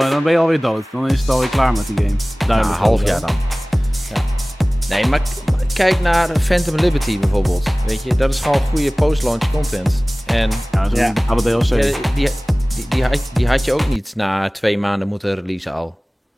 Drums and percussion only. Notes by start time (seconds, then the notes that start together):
0.01 snare, open hi-hat
0.12 snare, closed hi-hat
1.10 kick, closed hi-hat, crash, shaker
1.21 closed hi-hat, shaker
1.31 open hi-hat, shaker
1.43 clap, closed hi-hat, shaker
1.54 kick, clap, closed hi-hat, shaker
1.65 closed hi-hat, shaker
1.76 open hi-hat, shaker
1.87 closed hi-hat, shaker
1.98 kick, closed hi-hat, shaker
2.09 closed hi-hat, shaker
2.20 open hi-hat, shaker
2.31 closed hi-hat, shaker
2.41 kick, clap, closed hi-hat, shaker
2.52 closed hi-hat, shaker
2.63 open hi-hat, shaker
2.74 closed hi-hat, shaker
2.85 kick, closed hi-hat, shaker
2.96 closed hi-hat, shaker
3.07 open hi-hat, shaker
3.18 closed hi-hat, shaker
3.29 kick, clap, closed hi-hat, shaker
3.40 closed hi-hat, shaker
3.51 clap, open hi-hat, shaker
3.62 closed hi-hat, shaker
3.73 kick, closed hi-hat, shaker
3.84 closed hi-hat, shaker
3.94 open hi-hat, shaker
4.06 closed hi-hat, shaker
4.17 kick, clap, closed hi-hat, shaker
4.28 closed hi-hat, shaker
4.39 open hi-hat, shaker
4.49 closed hi-hat, shaker
4.60 kick, closed hi-hat, shaker
4.71 closed hi-hat, shaker
4.82 open hi-hat, shaker
4.93 clap, closed hi-hat, shaker
5.04 kick, clap, closed hi-hat, shaker
5.15 closed hi-hat, shaker
5.26 open hi-hat, shaker
5.37 closed hi-hat, shaker
5.48 kick, closed hi-hat, shaker
5.59 closed hi-hat, shaker
5.70 open hi-hat, shaker
5.81 closed hi-hat, shaker
5.91 kick, clap, closed hi-hat, shaker
6.03 closed hi-hat, shaker
6.13 open hi-hat, shaker
6.25 closed hi-hat, shaker
6.35 kick, closed hi-hat, shaker
6.47 closed hi-hat, shaker
6.58 open hi-hat, shaker
6.68 closed hi-hat, shaker
6.79 kick, clap, closed hi-hat, shaker
6.90 closed hi-hat, shaker
7.01 clap, open hi-hat, shaker
7.12 closed hi-hat, shaker
7.23 kick, closed hi-hat, shaker
7.34 closed hi-hat, shaker
7.45 kick, open hi-hat, shaker
7.56 closed hi-hat, shaker
7.67 kick, clap, closed hi-hat, shaker
7.78 closed hi-hat, shaker
7.89 open hi-hat, shaker
7.99 closed hi-hat, shaker
8.11 kick, closed hi-hat, shaker
8.22 closed hi-hat, shaker
8.32 open hi-hat, shaker
8.44 clap, closed hi-hat, shaker
8.55 kick, clap, closed hi-hat, shaker
8.66 closed hi-hat, shaker
8.76 open hi-hat, shaker
8.87 closed hi-hat, shaker
8.98 kick, closed hi-hat, shaker
9.09 closed hi-hat, shaker
9.20 open hi-hat, shaker
9.31 closed hi-hat, shaker
9.42 kick, clap, closed hi-hat, shaker
9.53 closed hi-hat, shaker
9.64 open hi-hat, shaker
9.75 closed hi-hat, shaker
9.86 kick, closed hi-hat, shaker
9.97 closed hi-hat, shaker
10.08 open hi-hat, shaker
10.19 closed hi-hat, shaker
10.29 kick, clap, closed hi-hat, shaker
10.40 closed hi-hat, shaker
10.51 clap, open hi-hat, shaker
10.63 closed hi-hat, shaker
10.74 kick, closed hi-hat, shaker
10.85 closed hi-hat, shaker
10.95 open hi-hat, shaker
11.06 closed hi-hat, shaker
11.17 kick, clap, closed hi-hat, shaker
11.28 closed hi-hat, shaker
11.39 open hi-hat, shaker
11.50 closed hi-hat, shaker
11.61 kick, closed hi-hat, shaker
11.72 closed hi-hat, shaker
11.82 open hi-hat, shaker
11.94 clap, closed hi-hat, shaker
12.05 kick, clap, closed hi-hat, shaker
12.16 closed hi-hat, shaker
12.27 open hi-hat, shaker
12.38 closed hi-hat, shaker
12.49 kick, closed hi-hat, shaker
12.60 closed hi-hat, shaker
12.71 open hi-hat, shaker
12.82 closed hi-hat, shaker
12.93 kick, clap, closed hi-hat, shaker
13.03 closed hi-hat, shaker
13.14 open hi-hat, shaker
13.25 closed hi-hat, shaker
13.36 kick, closed hi-hat, shaker
13.47 closed hi-hat, shaker
13.58 open hi-hat, shaker
13.69 closed hi-hat, shaker
13.80 kick, clap, closed hi-hat, shaker
13.91 closed hi-hat, shaker